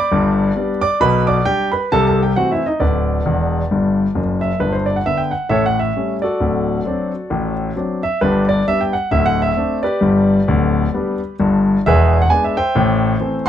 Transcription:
0.00 0.80 D5 medium
0.00 0.79 B5 medium
0.00 0.69 D6 loud
0.12 0.50 G1 medium
0.12 0.50 G2 medium
0.56 0.81 G3 soft
0.56 0.81 B3 soft
0.56 0.82 D4 medium
0.82 1.00 D5 medium
0.82 0.98 D6 loud
1.01 1.39 B1 medium
1.01 1.39 B2 medium
1.01 1.26 B4 medium
1.01 1.23 B5 loud
1.27 1.45 D5 medium
1.27 1.43 D6 medium
1.46 1.70 G3 soft
1.46 1.71 D4 medium
1.46 1.71 G4 medium
1.46 1.68 G5 loud
1.72 1.90 B4 medium
1.72 1.88 B5 medium
1.92 2.30 C2 medium
1.92 2.30 C3 medium
1.92 2.06 A4 medium
1.92 2.04 A5 loud
2.07 2.22 A4 medium
2.07 2.19 A5 medium
2.23 2.37 G4 medium
2.23 2.35 G5 medium
2.36 2.61 E3 soft
2.36 2.62 A3 soft
2.36 2.62 C4 medium
2.36 2.51 F#4 medium
2.36 2.49 F#5 medium
2.52 2.66 E4 medium
2.52 2.64 E5 medium
2.66 2.81 D#4 soft
2.66 2.79 D#5 medium
2.80 3.19 D1 medium
2.80 3.19 D2 medium
2.80 4.39 D4 soft
2.80 4.39 B4 soft
2.80 4.18 D5 medium
3.26 3.60 E1 medium
3.26 3.60 E2 medium
3.71 4.05 G1 medium
3.71 4.05 G2 medium
4.15 4.49 F#1 medium
4.15 4.50 F#2 medium
4.41 4.58 E5 medium
4.60 4.99 G1 medium
4.60 4.99 G2 medium
4.60 4.74 B4 medium
4.72 4.87 C5 medium
4.86 4.96 D5 medium
4.96 5.06 F#5 medium
5.06 5.31 D3 soft
5.06 5.31 B3 soft
5.06 5.19 E5 medium
5.17 5.32 G5 medium
5.31 5.48 F#5 medium
5.49 5.89 A1 medium
5.49 5.89 A2 medium
5.49 5.65 A4 medium
5.49 5.65 C#5 medium
5.49 5.63 E5 medium
5.66 5.79 F#5 medium
5.79 6.16 E5 medium
5.96 6.21 G3 soft
5.96 6.21 A3 soft
5.96 6.22 C#4 soft
6.22 7.73 F#4 soft
6.22 7.73 A4 medium
6.22 7.53 D5 medium
6.40 6.79 D1 medium
6.40 6.79 D2 medium
6.85 7.11 F#3 soft
6.85 7.11 C4 soft
6.85 7.12 D4 medium
7.30 7.69 A1 medium
7.30 7.69 A2 medium
7.76 8.01 F#3 soft
7.76 8.02 C4 soft
7.76 8.02 D4 soft
8.03 8.19 E5 medium
8.21 8.60 G1 medium
8.21 8.60 G2 medium
8.21 8.47 D4 medium
8.21 8.47 G4 medium
8.21 8.44 B4 medium
8.49 8.65 D5 medium
8.68 8.93 G3 soft
8.68 8.93 B3 soft
8.68 8.93 D4 soft
8.68 8.81 E5 medium
8.81 8.94 G5 medium
8.93 9.09 F#5 medium
9.11 9.50 D1 medium
9.11 9.51 D2 medium
9.11 9.25 E5 medium
9.26 9.39 F#5 medium
9.42 9.78 E5 medium
9.57 9.82 A3 soft
9.57 9.82 C4 soft
9.57 9.83 D4 medium
9.83 11.35 G4 medium
9.83 11.35 B4 medium
9.83 11.15 D5 medium
10.01 10.38 G1 medium
10.01 10.38 G2 medium
10.48 10.84 D1 medium
10.48 10.84 D2 medium
10.94 11.19 G3 soft
10.94 11.19 B3 medium
10.94 11.19 D4 soft
11.40 11.76 G1 medium
11.40 11.76 G2 medium
11.86 12.24 E1 medium
11.86 12.24 E2 medium
11.86 12.20 G#4 medium
11.86 12.20 B4 medium
11.86 12.16 E5 loud
12.22 12.30 F#5 medium
12.30 12.55 G#3 soft
12.30 12.55 B3 soft
12.30 12.55 D4 medium
12.30 12.43 G#5 medium
12.44 12.56 E5 medium
12.57 13.44 C5 medium
12.57 13.44 E5 medium
12.57 13.34 G5 medium
12.75 13.14 A1 medium
12.75 13.14 A2 medium
13.20 13.45 E3 soft
13.20 13.45 A3 soft
13.20 13.45 C4 medium

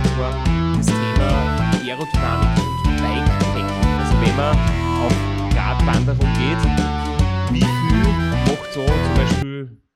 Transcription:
0.00 0.42 C2 medium
0.00 0.45 C3 loud
0.00 ride medium
0.05 snare loud
0.32 ride medium
0.45 0.72 E2 medium
0.45 0.73 E3 loud
0.45 kick loud
0.45 ride medium
0.73 0.87 A1 medium
0.73 0.86 A2 medium
0.73 ride medium
0.87 1.14 A2 medium
0.87 1.16 A3 loud
0.87 snare loud
0.87 ride medium
0.91 1.17 B4 loud
1.16 1.29 G2 loud
1.16 1.31 G3 loud
1.16 1.35 D5 loud
1.16 kick loud
1.16 ride medium
1.29 1.56 D2 medium
1.29 1.58 D3 loud
1.29 kick loud
1.29 ride medium
1.33 1.50 B4 medium
1.48 1.64 E5 medium
1.57 1.71 A1 medium
1.57 1.72 A2 loud
1.57 ride medium
1.63 1.90 G5 medium
1.72 snare loud
1.72 ride loud
1.89 2.20 A5 medium
2.01 ride medium
2.14 2.40 E1 loud
2.14 2.42 E2 loud
2.14 kick loud
2.14 ride loud
2.18 2.44 E5 loud
2.42 2.55 A1 medium
2.42 2.56 A2 loud
2.42 kick loud
2.42 ride medium
2.56 2.83 E1 medium
2.56 2.79 E2 medium
2.56 2.92 B5 loud
2.56 snare loud
2.56 ride medium
2.84 3.24 D2 medium
2.84 3.26 D3 loud
2.84 kick loud
2.84 ride medium
2.90 3.03 G5 loud
2.98 ride loud
3.02 3.14 B5 loud
3.15 3.27 G5 medium
3.26 3.79 G1 medium
3.26 3.82 G2 loud
3.26 3.42 E5 medium
3.26 kick loud
3.26 ride medium
3.40 3.55 D5 medium
3.40 snare loud
3.40 ride loud
3.55 3.72 E5 medium
3.68 3.86 D5 medium
3.68 ride medium
3.82 4.09 D2 medium
3.82 4.10 D3 loud
3.82 3.98 B4 loud
3.82 kick loud
3.82 ride medium
3.98 4.14 G4 medium
4.11 4.23 A1 medium
4.11 4.25 A2 loud
4.11 4.27 B4 medium
4.11 kick loud
4.11 ride medium
4.24 4.51 G1 medium
4.24 4.52 G2 loud
4.24 4.39 G4 loud
4.24 snare loud
4.24 ride medium
4.42 4.54 E4 medium
4.53 4.66 A1 medium
4.53 4.67 A2 loud
4.53 5.50 E4 loud
4.53 kick loud
4.53 ride medium
4.61 snare soft
4.67 5.06 E1 medium
4.67 5.08 E2 loud
4.67 kick loud
4.67 ride medium
4.95 ride medium
5.09 5.48 G1 medium
5.09 5.51 G2 loud
5.09 snare loud
5.09 ride medium
5.38 ride medium
5.51 5.78 B1 medium
5.51 5.79 B2 medium
5.51 kick loud
5.51 ride medium
5.79 5.92 E2 medium
5.79 5.94 E3 loud
5.79 kick loud
5.79 ride medium
5.93 6.20 B1 medium
5.93 6.17 B2 medium
5.93 snare loud
5.93 ride loud
6.21 6.61 A1 medium
6.21 6.64 A2 loud
6.21 kick loud
6.21 ride medium
6.35 ride loud
6.63 7.16 D2 medium
6.63 7.20 D3 loud
6.63 kick loud
6.63 ride medium
6.77 snare loud
6.77 ride loud
7.05 ride medium
7.19 7.46 F#2 loud
7.19 7.47 F#3 loud
7.19 kick loud
7.19 ride loud
7.47 7.62 B1 medium
7.47 7.59 B2 medium
7.47 ride medium
7.61 7.88 B2 medium
7.61 7.90 B3 loud
7.61 7.90 B5 loud
7.61 snare loud
7.61 ride medium
7.90 8.03 A2 medium
7.90 8.05 A3 loud
7.90 8.07 G5 medium
7.90 kick loud
7.90 ride medium
8.04 8.30 E2 loud
8.04 8.32 E3 loud
8.04 8.18 B5 medium
8.04 kick loud
8.04 ride medium
8.19 8.36 G5 loud
8.32 8.45 B1 medium
8.32 8.46 B2 medium
8.32 8.47 D5 loud
8.32 ride medium
8.46 8.61 D5 medium
8.46 snare loud
8.46 ride medium
8.62 8.74 D5 medium
8.73 ride medium
8.78 8.90 D5 medium
8.87 9.14 E1 loud
8.87 9.16 E2 medium
8.87 9.08 B4 loud
8.87 kick loud
8.87 ride medium
9.06 9.20 G4 loud
9.15 9.29 A1 medium
9.15 9.29 A2 loud
9.15 9.34 B4 loud
9.15 kick loud
9.15 ride medium
9.29 9.42 E1 medium
9.29 9.42 E2 medium
9.29 9.42 G4 loud
9.29 snare loud
9.29 ride medium

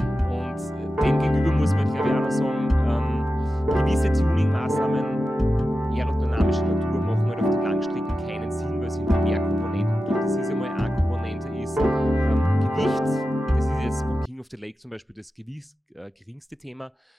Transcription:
0.00 0.17 B1 medium
0.00 1.02 E3 medium
0.00 1.03 G3 medium
0.00 1.03 D4 medium
0.00 1.03 F#4 medium
0.00 1.00 G4 medium
0.19 0.98 E2 medium
0.98 1.68 D2 loud
0.98 1.97 D3 loud
0.98 1.98 A3 medium
1.02 1.99 C4 medium
1.02 2.01 G4 loud
1.68 1.85 G2 loud
1.99 3.66 D3 medium
1.99 3.67 A3 medium
2.04 3.68 C4 medium
2.04 3.69 G4 medium
2.70 3.68 D2 medium
3.68 4.38 D2 medium
3.68 4.67 D3 medium
3.68 4.68 A3 medium
3.73 4.69 C4 medium
3.73 4.70 G4 medium
4.38 4.55 G2 loud
4.69 6.36 D3 medium
4.69 6.37 A3 medium
4.74 6.38 C4 medium
4.74 6.39 A4 medium
5.39 5.56 A1 medium
5.59 6.38 D2 medium
6.37 7.08 E2 loud
6.37 7.36 E3 medium
6.37 7.38 G3 medium
6.42 7.39 D4 medium
6.42 7.40 F#4 loud
7.08 7.25 A2 loud
7.39 9.05 E3 medium
7.39 9.06 G3 medium
7.43 9.07 D4 medium
7.43 9.08 F#4 medium
8.09 9.07 E2 medium
9.07 9.78 E2 loud
9.07 10.06 E3 medium
9.07 10.07 G3 medium
9.12 10.08 D4 medium
9.12 10.10 F#4 medium
9.78 9.94 A2 loud
10.08 11.75 E3 medium
10.08 11.76 G3 medium
10.12 11.77 D4 medium
10.12 11.78 G4 medium
10.79 10.95 B1 medium
10.98 11.77 E2 medium
11.76 12.47 D2 loud
11.76 12.76 D3 loud
11.76 12.77 A3 medium
11.81 12.78 C4 medium
11.81 12.79 G4 loud
12.47 12.64 G2 loud
12.78 14.26 D3 medium
12.78 14.26 A3 medium
12.83 14.26 C4 medium
12.83 14.26 G4 loud
13.48 14.26 D2 medium

